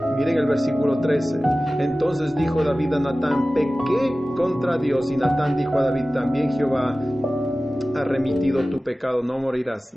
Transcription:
0, 0, Header, 1, 2, 480
1, 0, Start_track
1, 0, Tempo, 934579
1, 1219, Time_signature, 3, 2, 24, 8
1, 1704, Tempo, 964630
1, 2664, Tempo, 983607
1, 3144, Tempo, 1039861
1, 4321, End_track
2, 0, Start_track
2, 0, Title_t, "Grand piano"
2, 0, Program_c, 0, 0
2, 0, Control_c, 0, 64, 127
2, 0, Note_on_c, 0, 45, 42
2, 0, Note_on_c, 0, 68, 30
2, 0, Note_on_c, 0, 75, 66
2, 12, Note_on_c, 0, 76, 52
2, 20, Note_on_c, 0, 61, 34
2, 90, Note_off_c, 0, 68, 0
2, 137, Note_on_c, 0, 59, 26
2, 218, Note_off_c, 0, 61, 0
2, 255, Note_on_c, 0, 61, 36
2, 264, Note_off_c, 0, 59, 0
2, 383, Note_on_c, 0, 57, 33
2, 455, Note_off_c, 0, 61, 0
2, 508, Note_on_c, 0, 52, 31
2, 578, Note_off_c, 0, 57, 0
2, 630, Note_on_c, 0, 68, 34
2, 700, Note_off_c, 0, 52, 0
2, 724, Note_off_c, 0, 45, 0
2, 739, Note_on_c, 0, 78, 64
2, 742, Note_off_c, 0, 76, 0
2, 747, Note_on_c, 0, 38, 39
2, 749, Note_off_c, 0, 68, 0
2, 758, Control_c, 0, 64, 0
2, 761, Note_off_c, 0, 75, 0
2, 844, Control_c, 0, 64, 127
2, 871, Note_on_c, 0, 66, 36
2, 987, Note_on_c, 0, 64, 33
2, 1057, Note_off_c, 0, 66, 0
2, 1102, Note_on_c, 0, 62, 28
2, 1173, Note_off_c, 0, 64, 0
2, 1204, Note_off_c, 0, 38, 0
2, 1215, Note_off_c, 0, 78, 0
2, 1216, Note_on_c, 0, 80, 67
2, 1219, Note_off_c, 0, 62, 0
2, 1226, Note_on_c, 0, 40, 42
2, 1228, Control_c, 0, 64, 0
2, 1312, Control_c, 0, 64, 127
2, 1346, Note_on_c, 0, 66, 33
2, 1464, Note_on_c, 0, 61, 31
2, 1534, Note_off_c, 0, 66, 0
2, 1579, Note_on_c, 0, 59, 30
2, 1656, Note_off_c, 0, 61, 0
2, 1701, Note_off_c, 0, 80, 0
2, 1701, Note_on_c, 0, 83, 63
2, 1703, Note_off_c, 0, 59, 0
2, 1706, Note_on_c, 0, 61, 37
2, 1829, Note_on_c, 0, 56, 33
2, 1901, Note_off_c, 0, 61, 0
2, 1942, Note_on_c, 0, 85, 64
2, 1947, Note_off_c, 0, 83, 0
2, 1952, Note_on_c, 0, 47, 30
2, 2024, Note_off_c, 0, 56, 0
2, 2076, Note_on_c, 0, 66, 31
2, 2145, Note_off_c, 0, 47, 0
2, 2192, Note_on_c, 0, 61, 33
2, 2265, Note_off_c, 0, 66, 0
2, 2315, Note_on_c, 0, 47, 33
2, 2381, Note_off_c, 0, 61, 0
2, 2424, Note_off_c, 0, 85, 0
2, 2426, Note_on_c, 0, 66, 33
2, 2500, Note_off_c, 0, 47, 0
2, 2546, Note_on_c, 0, 61, 35
2, 2615, Note_off_c, 0, 66, 0
2, 2647, Note_off_c, 0, 40, 0
2, 2655, Note_on_c, 0, 78, 62
2, 2663, Note_on_c, 0, 38, 41
2, 2664, Note_off_c, 0, 61, 0
2, 2671, Control_c, 0, 64, 0
2, 2750, Control_c, 0, 64, 127
2, 2781, Note_on_c, 0, 66, 31
2, 2897, Note_off_c, 0, 78, 0
2, 2898, Note_on_c, 0, 76, 58
2, 2903, Note_on_c, 0, 61, 31
2, 2974, Note_off_c, 0, 66, 0
2, 3024, Note_on_c, 0, 59, 26
2, 3096, Note_off_c, 0, 61, 0
2, 3145, Note_off_c, 0, 59, 0
2, 3145, Note_on_c, 0, 61, 30
2, 3256, Note_on_c, 0, 57, 30
2, 3331, Note_off_c, 0, 61, 0
2, 3377, Note_on_c, 0, 45, 31
2, 3447, Note_off_c, 0, 57, 0
2, 3500, Note_on_c, 0, 66, 31
2, 3568, Note_off_c, 0, 45, 0
2, 3610, Note_on_c, 0, 74, 49
2, 3615, Note_off_c, 0, 76, 0
2, 3615, Note_on_c, 0, 61, 28
2, 3690, Note_off_c, 0, 66, 0
2, 3737, Note_on_c, 0, 45, 29
2, 3808, Note_off_c, 0, 61, 0
2, 3854, Note_on_c, 0, 66, 29
2, 3930, Note_off_c, 0, 45, 0
2, 3978, Note_on_c, 0, 61, 28
2, 4050, Note_off_c, 0, 66, 0
2, 4081, Note_off_c, 0, 38, 0
2, 4094, Note_on_c, 0, 69, 46
2, 4097, Note_off_c, 0, 74, 0
2, 4100, Note_off_c, 0, 61, 0
2, 4102, Note_on_c, 0, 42, 31
2, 4110, Control_c, 0, 64, 0
2, 4210, Control_c, 0, 64, 127
2, 4224, Note_on_c, 0, 64, 24
2, 4321, Note_off_c, 0, 42, 0
2, 4321, Note_off_c, 0, 64, 0
2, 4321, Note_off_c, 0, 69, 0
2, 4321, End_track
0, 0, End_of_file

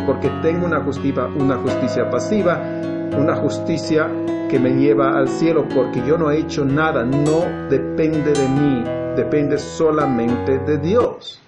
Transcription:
0, 0, Header, 1, 2, 480
1, 0, Start_track
1, 0, Tempo, 716589
1, 1126, Time_signature, 4, 2, 24, 8
1, 7399, End_track
2, 0, Start_track
2, 0, Title_t, "Nylon-string guitar"
2, 0, Program_c, 0, 24
2, 0, Note_on_c, 0, 42, 70
2, 0, Note_on_c, 0, 54, 58
2, 0, Note_on_c, 0, 61, 62
2, 0, Note_on_c, 0, 64, 57
2, 163, Note_on_c, 0, 49, 66
2, 635, Note_off_c, 0, 54, 0
2, 643, Note_on_c, 0, 54, 57
2, 644, Note_off_c, 0, 49, 0
2, 933, Note_off_c, 0, 64, 0
2, 936, Note_on_c, 0, 66, 59
2, 1099, Note_off_c, 0, 42, 0
2, 1102, Note_off_c, 0, 54, 0
2, 1103, Note_off_c, 0, 66, 0
2, 1117, Note_on_c, 0, 44, 75
2, 1123, Note_on_c, 0, 52, 62
2, 1129, Note_on_c, 0, 59, 60
2, 1130, Note_off_c, 0, 61, 0
2, 1132, Note_on_c, 0, 61, 60
2, 1136, Note_on_c, 0, 64, 68
2, 1598, Note_off_c, 0, 52, 0
2, 1600, Note_on_c, 0, 52, 58
2, 1604, Note_off_c, 0, 64, 0
2, 1607, Note_on_c, 0, 64, 52
2, 1893, Note_off_c, 0, 61, 0
2, 1896, Note_on_c, 0, 61, 63
2, 2079, Note_off_c, 0, 44, 0
2, 2087, Note_on_c, 0, 44, 67
2, 2565, Note_off_c, 0, 52, 0
2, 2568, Note_on_c, 0, 52, 58
2, 2861, Note_off_c, 0, 64, 0
2, 2863, Note_on_c, 0, 64, 59
2, 3023, Note_off_c, 0, 44, 0
2, 3023, Note_off_c, 0, 61, 0
2, 3024, Note_off_c, 0, 59, 0
2, 3045, Note_on_c, 0, 45, 78
2, 3048, Note_on_c, 0, 61, 63
2, 3520, Note_off_c, 0, 52, 0
2, 3522, Note_on_c, 0, 52, 55
2, 3525, Note_off_c, 0, 64, 0
2, 3528, Note_on_c, 0, 66, 58
2, 3811, Note_off_c, 0, 61, 0
2, 3819, Note_on_c, 0, 61, 62
2, 4002, Note_on_c, 0, 40, 63
2, 4005, Note_off_c, 0, 45, 0
2, 4480, Note_off_c, 0, 52, 0
2, 4483, Note_on_c, 0, 52, 55
2, 4769, Note_off_c, 0, 66, 0
2, 4772, Note_on_c, 0, 64, 59
2, 4861, Note_off_c, 0, 64, 0
2, 4861, Note_on_c, 0, 66, 52
2, 4945, Note_off_c, 0, 61, 0
2, 4956, Note_off_c, 0, 40, 0
2, 4961, Note_off_c, 0, 66, 0
2, 4964, Note_on_c, 0, 40, 73
2, 4969, Note_on_c, 0, 59, 58
2, 5442, Note_off_c, 0, 52, 0
2, 5444, Note_on_c, 0, 52, 59
2, 5450, Note_on_c, 0, 64, 57
2, 5592, Note_off_c, 0, 64, 0
2, 5592, Note_on_c, 0, 67, 51
2, 5727, Note_off_c, 0, 59, 0
2, 5735, Note_on_c, 0, 59, 60
2, 5929, Note_on_c, 0, 47, 65
2, 6402, Note_off_c, 0, 52, 0
2, 6405, Note_on_c, 0, 52, 60
2, 6407, Note_off_c, 0, 47, 0
2, 6694, Note_off_c, 0, 67, 0
2, 6702, Note_on_c, 0, 67, 59
2, 6866, Note_off_c, 0, 67, 0
2, 6883, Note_off_c, 0, 40, 0
2, 6886, Note_off_c, 0, 59, 0
2, 6886, Note_on_c, 0, 42, 75
2, 6892, Note_on_c, 0, 61, 65
2, 6906, Note_off_c, 0, 52, 0
2, 7367, Note_on_c, 0, 54, 61
2, 7370, Note_on_c, 0, 64, 58
2, 7399, Note_off_c, 0, 42, 0
2, 7399, Note_off_c, 0, 54, 0
2, 7399, Note_off_c, 0, 61, 0
2, 7399, Note_off_c, 0, 64, 0
2, 7399, End_track
0, 0, End_of_file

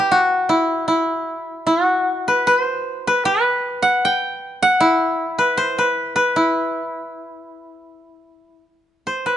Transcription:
0, 0, Header, 1, 2, 480
1, 0, Start_track
1, 0, Tempo, 784314
1, 57, Time_signature, 2, 2, 24, 8
1, 1979, Tempo, 770218
1, 4379, Tempo, 788436
1, 5768, End_track
2, 0, Start_track
2, 0, Title_t, "Koto"
2, 0, Program_c, 0, 107
2, 0, Note_on_c, 0, 64, 89
2, 0, Note_on_c, 0, 67, 72
2, 0, Note_on_c, 0, 71, 88
2, 70, Note_on_c, 0, 66, 91
2, 107, Note_off_c, 0, 67, 0
2, 298, Note_off_c, 0, 64, 0
2, 301, Note_on_c, 0, 64, 75
2, 535, Note_off_c, 0, 64, 0
2, 537, Note_on_c, 0, 64, 75
2, 685, Note_off_c, 0, 71, 0
2, 1017, Note_off_c, 0, 66, 0
2, 1019, Note_on_c, 0, 66, 85
2, 1394, Note_on_c, 0, 71, 82
2, 1511, Note_off_c, 0, 71, 0
2, 1511, Note_on_c, 0, 71, 88
2, 1591, Note_off_c, 0, 71, 0
2, 1591, Note_on_c, 0, 72, 88
2, 1881, Note_on_c, 0, 71, 83
2, 1918, Note_off_c, 0, 72, 0
2, 1922, Note_off_c, 0, 64, 0
2, 1988, Note_off_c, 0, 71, 0
2, 1991, Note_on_c, 0, 71, 99
2, 2318, Note_off_c, 0, 66, 0
2, 2347, Note_on_c, 0, 78, 89
2, 2487, Note_on_c, 0, 79, 95
2, 2524, Note_off_c, 0, 78, 0
2, 2846, Note_on_c, 0, 78, 99
2, 2883, Note_off_c, 0, 79, 0
2, 2958, Note_on_c, 0, 64, 99
2, 3098, Note_off_c, 0, 71, 0
2, 3320, Note_on_c, 0, 71, 85
2, 3438, Note_on_c, 0, 72, 92
2, 3475, Note_off_c, 0, 71, 0
2, 3569, Note_on_c, 0, 71, 84
2, 3606, Note_off_c, 0, 72, 0
2, 3714, Note_off_c, 0, 78, 0
2, 3798, Note_off_c, 0, 71, 0
2, 3801, Note_on_c, 0, 71, 87
2, 3926, Note_off_c, 0, 64, 0
2, 3928, Note_on_c, 0, 64, 82
2, 4895, Note_off_c, 0, 71, 0
2, 5317, Note_off_c, 0, 64, 0
2, 5586, Note_on_c, 0, 72, 65
2, 5703, Note_on_c, 0, 71, 68
2, 5739, Note_off_c, 0, 72, 0
2, 5768, Note_off_c, 0, 71, 0
2, 5768, End_track
0, 0, End_of_file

